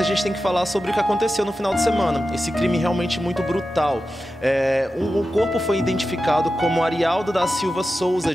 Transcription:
Already playing: C#2 G#2 C#5 F5
0.00 D#5
0.86 G#5
1.72 D#2 F5
2.54 A#2 D#5
3.36 C#5
5.00 E2
5.38 E5
5.79 B2
6.18 G#5
6.59 F#5
7.42 B5
8.24 F#1 G#5

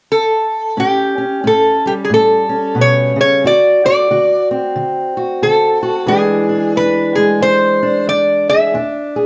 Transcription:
0.12 A4
0.77 A2 C#4 G4
1.18 C#4
1.44 A2 C#4 A4
1.86 G3 G4
2.05 G#4
2.10 A2 A4
2.49 C#4
2.75 B2
2.81 C#5
3.16 C#3
3.21 C#5
3.44 D3 F#4 D5
3.85 F#4 D5
4.11 D3 F#4
4.51 C4
4.76 D3
5.17 F#4
5.42 D3 A4
5.83 F#4
6.06 E2 E3 G#3 D4 G#4
6.49 D4
6.76 E2 D4 B4
7.15 G#3 G#4
7.41 E2 C5
7.83 D4
8.07 E2 D5
8.50 G#4 E5
8.74 E2 D4
9.16 G#4

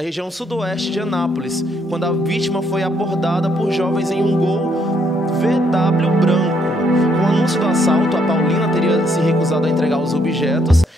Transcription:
0.37 E3 G3 B3 G4
5.53 A4
10.69 E2 E3 G3 B3 G4

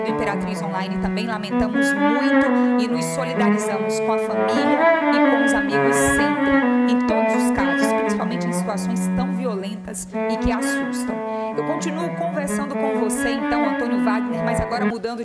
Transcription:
0.08 D3
0.32 F#3
0.56 E3
0.78 F#3
1.50 B3
1.74 C#4
1.99 D4
2.24 C#4
2.46 B3
2.91 E3
3.36 G#3
3.61 A3
4.31 A2
4.56 D4
4.80 E4
5.04 D4
5.25 C#4
5.71 C#3
5.95 C#4
6.18 D4
6.40 C#4
6.62 B3
7.08 A3
7.33 B3
7.57 C#4
7.82 A3
8.06 G#3
8.19 F#3
8.30 F3
8.58 F#2 F#3
10.13 A3
10.39 B3
10.61 C#4
10.86 B3
11.08 A3
11.54 D3
11.78 F#3
12.00 E3
12.24 F#3
12.49 G#3
12.73 A3
12.95 B3
13.18 C#4
13.41 D4
13.63 C#4
13.86 B3
14.32 A2 E3
14.78 G#3

